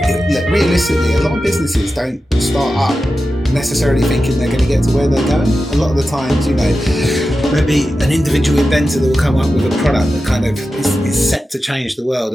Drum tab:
CC |------------x---|x---------------|----------------|----------------|
HH |x-x-x-o-x-x-----|--x-x-x-x-x-x-x-|x-x-x-o-x-x-x-o-|x-x-x-x-x-x-x-x-|
SD |----o-----------|----o-------o--o|----o------oo--o|--ooo-o----oo---|
BD |o----o--o---o---|o----o--o-------|o----o--o-------|o----o--o-------|

CC |----------------|
HH |x-x-x-o-x-x-x-o-|
SD |---oo------oo---|
BD |o----o--o-------|